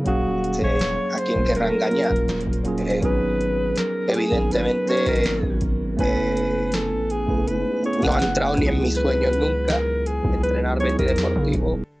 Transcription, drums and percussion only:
0.06 kick loud
0.06 closed hi-hat medium
0.44 closed hi-hat medium
0.62 kick loud
0.79 snare loud
0.79 closed hi-hat medium
1.18 closed hi-hat medium
1.36 kick loud
1.55 closed hi-hat medium
1.91 closed hi-hat soft
2.04 closed hi-hat soft
2.10 kick loud
2.16 closed hi-hat soft
2.28 snare loud
2.28 closed hi-hat medium
2.41 closed hi-hat medium
2.47 kick medium
2.53 closed hi-hat medium
2.65 closed hi-hat medium
2.65 open hi-hat medium
2.78 closed hi-hat medium
2.90 closed hi-hat medium
3.02 kick loud
3.02 closed hi-hat medium
3.41 closed hi-hat medium
3.76 snare loud
3.76 closed hi-hat medium
4.14 closed hi-hat medium
4.32 kick loud
4.51 closed hi-hat medium
4.88 closed hi-hat soft
4.97 closed hi-hat soft
5.06 kick loud
5.06 closed hi-hat medium
5.15 closed hi-hat medium
5.23 snare loud
5.23 closed hi-hat medium
5.43 kick medium
5.61 kick medium
5.61 closed hi-hat medium
5.99 kick loud
5.99 closed hi-hat medium
6.37 closed hi-hat medium
6.72 snare loud
6.72 closed hi-hat medium
7.10 closed hi-hat medium
7.28 kick loud
7.48 closed hi-hat medium
7.84 closed hi-hat soft
7.93 closed hi-hat soft
8.02 kick loud
8.02 closed hi-hat medium
8.12 closed hi-hat medium
8.20 snare loud
8.20 closed hi-hat medium
8.57 kick loud
8.57 closed hi-hat medium
8.95 closed hi-hat medium
9.33 closed hi-hat medium
9.68 snare loud
9.68 closed hi-hat medium
10.06 closed hi-hat medium
10.24 kick loud
10.44 closed hi-hat medium
10.80 closed hi-hat soft
10.89 closed hi-hat soft
10.99 kick loud
10.99 closed hi-hat medium
11.08 closed hi-hat medium
11.16 snare loud
11.16 closed hi-hat medium
11.35 kick medium
11.53 kick loud
11.53 closed hi-hat medium

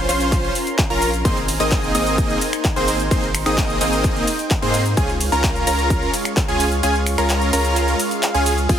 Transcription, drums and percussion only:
0.09 open hi-hat loud
0.09 cabasa medium
0.21 closed hi-hat medium
0.21 cabasa soft
0.32 kick loud
0.32 clap soft
0.32 closed hi-hat medium
0.32 cabasa soft
0.44 cabasa soft
0.55 open hi-hat loud
0.55 cabasa medium
0.67 closed hi-hat medium
0.67 cabasa soft
0.78 kick loud
0.78 clap loud
0.78 closed hi-hat medium
0.78 cabasa soft
0.90 closed hi-hat soft
0.90 cabasa soft
1.02 open hi-hat loud
1.02 cabasa medium
1.14 closed hi-hat soft
1.14 cabasa soft
1.25 kick loud
1.25 closed hi-hat medium
1.25 cabasa soft
1.37 cabasa soft
1.48 open hi-hat loud
1.48 ride medium
1.48 cabasa medium
1.60 closed hi-hat medium
1.60 cabasa soft
1.71 kick loud
1.71 clap loud
1.71 closed hi-hat medium
1.71 cabasa soft
1.83 cabasa soft
1.95 open hi-hat loud
1.95 ride medium
1.95 cabasa medium
2.07 closed hi-hat medium
2.07 cabasa soft
2.18 kick loud
2.18 closed hi-hat medium
2.18 cabasa soft
2.30 cabasa soft
2.41 open hi-hat loud
2.41 ride medium
2.41 cabasa medium
2.53 finger snap medium
2.53 closed hi-hat medium
2.53 cabasa soft
2.65 kick loud
2.65 clap loud
2.65 closed hi-hat medium
2.65 cabasa soft
2.76 closed hi-hat soft
2.76 cabasa soft
2.88 open hi-hat loud
2.88 ride medium
2.88 cabasa medium
3.00 closed hi-hat medium
3.00 cabasa soft
3.11 kick loud
3.11 closed hi-hat medium
3.11 cabasa soft
3.23 cabasa soft
3.35 finger snap medium
3.35 open hi-hat loud
3.35 ride medium
3.35 cabasa medium
3.46 finger snap medium
3.46 closed hi-hat medium
3.46 cabasa soft
3.58 kick loud
3.58 clap loud
3.58 closed hi-hat medium
3.58 cabasa soft
3.70 cabasa soft
3.81 open hi-hat loud
3.81 ride medium
3.81 cabasa medium
3.93 closed hi-hat medium
3.93 cabasa soft
4.04 kick loud
4.04 clap soft
4.04 closed hi-hat medium
4.04 cabasa soft
4.16 cabasa soft
4.27 open hi-hat loud
4.27 ride medium
4.27 cabasa medium
4.39 closed hi-hat medium
4.39 cabasa soft
4.51 kick loud
4.51 clap loud
4.51 closed hi-hat medium
4.51 cabasa soft
4.62 closed hi-hat soft
4.62 cabasa soft
4.74 open hi-hat loud
4.74 ride medium
4.74 cabasa medium
4.86 closed hi-hat medium
4.86 cabasa soft
4.97 kick loud
4.97 closed hi-hat medium
4.97 cabasa soft
5.09 cabasa soft
5.21 open hi-hat loud
5.21 ride medium
5.21 cabasa medium
5.32 closed hi-hat medium
5.32 cabasa soft
5.44 kick loud
5.44 clap loud
5.44 closed hi-hat medium
5.44 cabasa soft
5.56 cabasa soft
5.67 open hi-hat loud
5.67 ride medium
5.67 cabasa medium
5.79 closed hi-hat medium
5.79 cabasa soft
5.90 kick loud
5.90 closed hi-hat medium
5.90 cabasa soft
6.02 cabasa soft
6.14 open hi-hat loud
6.14 ride medium
6.14 cabasa medium
6.25 finger snap medium
6.25 closed hi-hat medium
6.25 cabasa soft
6.37 kick loud
6.37 clap loud
6.37 closed hi-hat medium
6.37 cabasa soft
6.48 closed hi-hat soft
6.48 cabasa soft
6.60 open hi-hat loud
6.60 ride medium
6.60 cabasa medium
6.72 closed hi-hat medium
6.72 cabasa soft
6.83 closed hi-hat medium
6.83 cabasa soft
6.95 cabasa soft
7.07 finger snap medium
7.07 open hi-hat loud
7.07 ride medium
7.07 cabasa medium
7.18 finger snap medium
7.18 closed hi-hat medium
7.18 cabasa soft
7.30 clap loud
7.30 closed hi-hat medium
7.30 cabasa soft
7.41 closed hi-hat soft
7.41 cabasa soft
7.53 open hi-hat loud
7.53 ride medium
7.53 cabasa medium
7.65 closed hi-hat medium
7.65 cabasa soft
7.76 clap soft
7.76 closed hi-hat medium
7.76 cabasa soft
7.88 closed hi-hat soft
7.88 cabasa soft
8.00 open hi-hat loud
8.00 ride medium
8.00 cabasa medium
8.11 closed hi-hat medium
8.11 cabasa soft
8.23 clap loud
8.23 closed hi-hat medium
8.23 cabasa soft
8.35 closed hi-hat soft
8.35 cabasa soft
8.46 open hi-hat loud
8.46 ride medium
8.46 cabasa medium
8.58 closed hi-hat medium
8.58 cabasa soft
8.69 kick loud
8.69 closed hi-hat medium
8.69 crash medium
8.69 cabasa soft

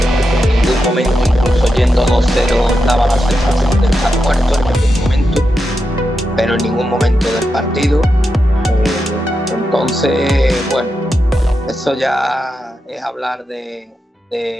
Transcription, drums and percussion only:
0.02 closed hi-hat medium
0.23 ride soft
0.43 kick loud
0.43 closed hi-hat medium
0.64 snare loud
0.64 ride medium
0.84 closed hi-hat medium
1.05 ride soft
1.25 kick medium
1.25 closed hi-hat medium
1.46 kick loud
1.46 ride medium
1.66 closed hi-hat medium
1.77 kick loud
1.87 ride soft
2.08 kick medium
2.08 closed hi-hat medium
2.28 snare loud
2.28 ride medium
2.49 closed hi-hat medium
2.69 ride soft
2.90 closed hi-hat medium
3.10 ride medium
3.31 snare medium
3.31 closed hi-hat medium
3.51 ride soft
3.72 kick loud
3.72 closed hi-hat medium
3.92 snare loud
3.92 ride medium
4.13 closed hi-hat medium
4.24 closed hi-hat soft
4.34 ride soft
4.54 closed hi-hat medium
4.75 kick loud
4.75 crash loud
4.95 closed hi-hat medium
5.06 kick loud
5.36 kick medium
5.36 closed hi-hat medium
5.57 snare loud
5.77 closed hi-hat medium
6.18 closed hi-hat medium
6.60 closed hi-hat medium
7.01 kick loud
7.01 closed hi-hat medium
7.21 snare loud
7.42 closed hi-hat medium
7.83 kick medium
7.83 closed hi-hat medium
8.03 kick loud
8.24 closed hi-hat medium
8.35 kick loud
8.65 kick medium
8.65 closed hi-hat medium
8.86 snare loud
9.06 closed hi-hat medium
9.47 closed hi-hat medium
9.88 closed hi-hat medium
10.29 kick loud
10.29 closed hi-hat medium
10.50 snare loud
10.71 closed hi-hat medium
11.12 kick medium
11.12 closed hi-hat medium
11.32 kick loud
11.32 open hi-hat medium

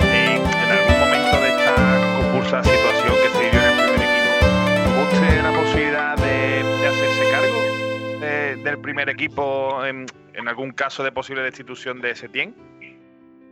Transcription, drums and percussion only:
0.00 bodhran medium
0.45 bodhran medium
0.89 bodhran medium
1.33 bodhran medium
1.77 bodhran medium
2.03 bodhran medium
2.21 bodhran medium
2.46 bodhran medium
2.65 bodhran medium
3.09 bodhran medium
3.53 bodhran medium
3.97 bodhran medium
4.42 bodhran medium
4.85 bodhran medium
5.29 bodhran medium
5.55 bodhran medium
5.74 bodhran medium
5.99 bodhran medium
6.18 bodhran medium

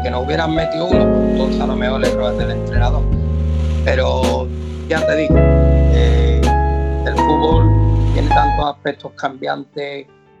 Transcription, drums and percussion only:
0.94 brush sweep soft
2.04 brush sweep soft
2.04 snare soft
2.04 hi-hat pedal soft
3.13 brush sweep soft
4.23 brush sweep soft
4.23 snare soft
4.23 hi-hat pedal medium
4.96 snare soft
5.33 brush sweep soft
6.43 brush sweep soft
6.43 snare soft
6.43 hi-hat pedal soft
7.16 snare soft
7.53 brush sweep soft

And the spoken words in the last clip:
Que no hubieran metido uno, pues entonces a lo mejor el error del entrenador. Pero ya te digo, eh, el fútbol tiene tantos aspectos cambiantes